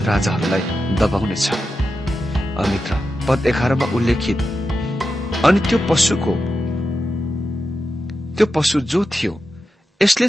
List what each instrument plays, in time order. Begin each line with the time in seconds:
Already playing: overdriven electric guitar E2 B2, clean electric guitar E2 F#3 G#3 B3
0.00 fingered electric bass G#2
0.14 overdriven electric guitar E2 B2, clean electric guitar G#3, kick
0.27 fingered electric bass E3
0.41 overdriven electric guitar E2 B2 E3, clean electric guitar B3, snare, open hi-hat
0.69 fingered electric bass E2, overdriven electric guitar E2 B2, clean electric guitar E4
0.96 fingered electric bass C#2, clean electric guitar C#3, kick, open hi-hat
1.24 clean electric guitar G#3
1.38 fingered electric bass C#3
1.51 clean electric guitar C#4, snare, open hi-hat
1.79 fingered electric bass B1, clean electric guitar G#3, kick
2.06 clean electric guitar E3, kick, open hi-hat
2.20 fingered electric bass C#2
2.35 clean electric guitar G#3, kick
2.63 fingered electric bass C#2, clean electric guitar C#4, snare, open hi-hat
2.91 fingered electric bass C#2, clean electric guitar C#3, kick
3.20 clean electric guitar C#3, open hi-hat
3.50 clean electric guitar A3
3.63 fingered electric bass F#2
3.79 clean electric guitar B3, cross-stick, open hi-hat
4.08 fingered electric bass C#2, clean electric guitar A3, kick
4.39 clean electric guitar E3, kick, open hi-hat
4.53 fingered electric bass C#2
4.69 clean electric guitar A3, kick
4.83 fingered electric bass C#3
5.00 fingered electric bass C#2, clean electric guitar B3, cross-stick, open hi-hat
5.30 fingered electric bass D#2, clean electric guitar E4, snare
5.47 floor tom
5.63 fingered electric bass E1, clean electric guitar E2 B2 F#3 G#3 B3 E4, kick, ride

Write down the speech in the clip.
राजाहरूलाई दबाउनेछ। अमित्र पद एघारमा उल्लेखित अनि त्यो पशुको त्यो पशु जो थियो यसले